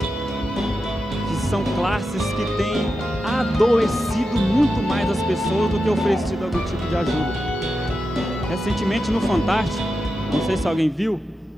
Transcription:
Already playing: B4 E5 G#5
0.00 C#2 C#3 G#3 B3 E4 B5, kick, ride
0.05 B4 C#5
0.28 B3 E4 B4, ride
0.43 kick
0.56 G#1 G#3 B3 E4 B4, snare, ride
0.70 kick
0.83 B3 E4 B4, ride
0.97 kick
1.11 G#1 C#3 G#3 B3 E4 B4, ride
1.38 B3 E4 B4, kick, snare, ride
1.52 snare
1.65 G#3 B3 E4 B4, snare, ride
1.93 kick, ride
2.18 G#1 G#3 A#3 D#4 G#4 C5 D5 D#5 A#5, kick, ride
2.45 D#4 G#4 C5 D#5, ride
2.60 kick
2.73 D#2 A#3 D#4 G#4 C5 F5, snare, ride
2.88 kick
2.99 D#4 G#4 C5 F5, ride
3.14 kick
3.27 D#2 G#3 A#3 D#4 G#4 C5, ride
3.54 D#4 G#4 C5 D#5, kick, ride
3.81 A#3 D#4 G#4 C5, snare, ride
4.09 A4, kick, ride
4.36 A1 A2 E3 A3 C4 F#4 A4 E5 F#5 A5, kick, ride
4.63 A3 C4 F#4 A4, ride
4.77 kick
4.90 E2 A3 C4 F#4 A4, snare, ride
5.04 kick
5.16 A3 C4 F#4 A4, ride
5.44 E2 A2 E3 A3 C4 F#4 A4, ride
5.71 A3 C4 F#4 A4, kick, ride
5.84 snare
5.97 A3 C4 F#4 A4, snare, ride
6.25 kick, ride
6.52 E1 E3 F#3 B3 F#4 G#4 B4 D5, kick, ride
6.57 G#5
6.79 B3 F#4 G#4 E5, ride
6.93 kick
7.06 B1 F#3 B3 F#4 G#4 F#5, snare, ride
7.21 kick
7.34 B3 F#4 G#4 F#5, ride
7.48 kick
7.62 B1 E3 F#3 B3 F#4 G#4, ride
7.87 F#4 G#4 E5, kick, ride
7.92 B3
8.16 F#3 B3 F#4 G#4, snare, ride
8.30 snare
8.43 B4, kick, ride
8.70 C#2 C#3 G#3 B3 E4 B4 C#5, kick, ride
8.97 B3 E4 B4, ride
9.10 kick, snare
9.22 G#1 G#3 B3 E4 B4, snare, ride
9.37 kick
9.50 B3 E4 B4, ride
9.64 kick
9.77 G#1 C#3 G#3 B3 E4 B4, ride
10.05 B3 E4 B4, kick, ride
10.32 G#3 B3 E4 B4, snare, ride
10.59 kick, ride

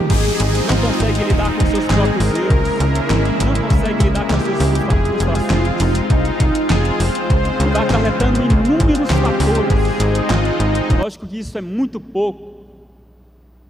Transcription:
Already playing: G4, swell
0.10 G#1 G#3 C4 D#4 G#4, kick, closed hi-hat, crash, downlifter
0.25 closed hi-hat
0.40 G#1, closed hi-hat
0.55 closed hi-hat
0.70 G#1 F4, snare, clap, closed hi-hat
0.85 closed hi-hat
1.00 G#1 D#4, closed hi-hat
1.15 closed hi-hat
1.30 D#1 D#4, kick, closed hi-hat
1.45 closed hi-hat
1.60 D#1, kick, closed hi-hat
1.75 closed hi-hat
1.90 G#1 G#4, snare, clap, closed hi-hat
2.05 closed hi-hat
2.20 G#1 A#4, open hi-hat
2.35 closed hi-hat
2.50 C#2 C#3 A#3 E4, kick, closed hi-hat
2.65 closed hi-hat
2.80 C#2, closed hi-hat
2.95 closed hi-hat
3.10 G#1, snare, clap, closed hi-hat
3.25 closed hi-hat
3.40 G#1, kick, closed hi-hat
3.55 closed hi-hat
3.70 C#2, kick, closed hi-hat
3.85 closed hi-hat
4.00 C#2, kick, closed hi-hat
4.15 closed hi-hat
4.30 C#2 G4, snare, clap, closed hi-hat
4.45 closed hi-hat
4.60 C#2, open hi-hat
4.75 closed hi-hat
4.90 F1 C4 F4 G#4, kick, closed hi-hat
5.05 closed hi-hat
5.20 F1, closed hi-hat
5.35 closed hi-hat
5.50 F1 F4, snare, clap, closed hi-hat
5.65 closed hi-hat
5.80 F1 D#4, closed hi-hat
5.95 closed hi-hat
6.10 C2 D#4, kick, closed hi-hat
6.25 closed hi-hat
6.40 C2, kick, closed hi-hat
6.55 closed hi-hat
6.70 F1 G#4, snare, clap, closed hi-hat
6.85 closed hi-hat
7.00 F1 C5, open hi-hat
7.15 closed hi-hat
7.30 C#2 C#3 G#3, kick, closed hi-hat
7.45 closed hi-hat
7.60 C#2, closed hi-hat
7.75 closed hi-hat
7.90 G#1, snare, clap, closed hi-hat
8.05 closed hi-hat
8.20 G#1, kick, closed hi-hat
8.35 closed hi-hat
8.50 C#2, kick, closed hi-hat
8.65 closed hi-hat
8.80 G#1, kick, closed hi-hat
8.95 closed hi-hat
9.10 C#2 G4, snare, clap, closed hi-hat
9.25 closed hi-hat
9.40 C#2, open hi-hat
9.55 closed hi-hat
9.70 G#1 D#4 G#4, kick, closed hi-hat
9.85 closed hi-hat
10.00 G#1, closed hi-hat
10.15 closed hi-hat
10.30 G#1 F4, snare, clap, closed hi-hat
10.45 closed hi-hat
10.60 G#1 D#4, closed hi-hat
10.75 closed hi-hat
10.90 D#1 D#4, kick, closed hi-hat

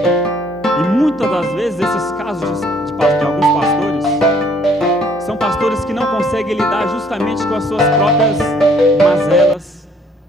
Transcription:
Already playing: B4 D5
0.04 F3 C5
0.25 G4
0.64 C4 A4
0.84 C5
1.23 C4 C5
1.42 C5
1.82 F4 A4
2.42 G2
2.62 A4
3.01 D3 B4 D5
3.21 D5
3.42 A5
3.61 D3 D5 G5
3.82 D5
4.04 F5
4.21 G3 B4 E5
4.41 D5
4.64 D5
4.81 F3 F5
5.01 G4
5.41 C4 A4
5.60 C5
6.00 C4 C5
6.20 C5
6.59 F4 A4
6.80 C5
7.20 G2
7.40 A4
7.79 D3 B4 F5
7.92 F5
8.00 D5
8.07 F5
8.20 E5
8.40 D3 D5
8.60 D5
8.79 B4
9.00 G3 B4 D5
9.20 D5
9.31 C5
9.39 D5

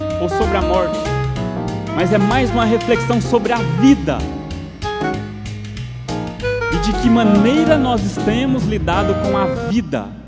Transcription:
0.00 D#4
0.09 F2, ride
0.31 G4
0.41 D#2 F3 A#3 D#4 F4 G4, snare, hi-hat pedal, ride
0.61 D#4, kick, ride
0.73 D2, ride
0.92 snare
1.04 C2 G#4, snare, hi-hat pedal, ride
1.24 kick, ride
1.35 A#1 F#3 B3 E4 G#4, ride
1.55 F3 A#3 D#4 G4
1.67 G#1, hi-hat pedal, ride
1.87 F4, ride
1.99 C2, ride
2.10 snare
2.20 G#4, snare
2.30 G#1 G4, hi-hat pedal, ride
2.49 F4, ride
2.62 A#1, ride
2.81 ride
2.93 C2 A#4, hi-hat pedal
3.13 ride
3.24 D#2 C4 F4 G4 G#4
3.43 snare
3.55 C2 A#4, hi-hat pedal, ride
3.78 G#4
3.87 C#2, ride
4.18 D#2 D#3 G#3 C#4 F#4, hi-hat pedal, ride
4.50 F2, ride
4.82 F#2 G#4, hi-hat pedal, ride
5.00 D#3 G#3 C#4 F#4, ride
5.13 G#2, ride
5.45 G#1, hi-hat pedal, ride
5.64 ride
5.76 B1, ride
6.08 A#1 F3 A#3 D#4 G#4, hi-hat pedal, ride
6.27 muted upright bass stroke, ride
6.39 G#1 B4, ride
6.61 A#4
6.70 F#1, hi-hat pedal, ride
6.74 G#4
6.82 snare
6.91 F#4, snare, ride
7.02 A#1, ride
7.06 F4
7.22 F3 A#3 D#4 G#4
7.34 B1 C#4, hi-hat pedal, ride
7.44 snare
7.53 A#3, muted upright bass stroke, snare, ride
7.66 G#1 D#3 G#3 C#4 F#4, ride
7.97 A#1, hi-hat pedal, ride
8.07 snare
8.16 D#3 G#3 C#4 F#4, snare
8.29 B1, high tom
8.48 high tom
8.60 C#2, hi-hat pedal, high tom
8.80 floor tom
8.92 A#1 F3 A#3 D#4 G4, kick, crash
9.24 C4, closed hi-hat
9.43 muted upright bass stroke
9.55 F1 A#3, open hi-hat

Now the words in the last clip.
ou sobre a morte, mas é mais uma reflexão sobre a vida e de que maneira nós temos lidado com a vida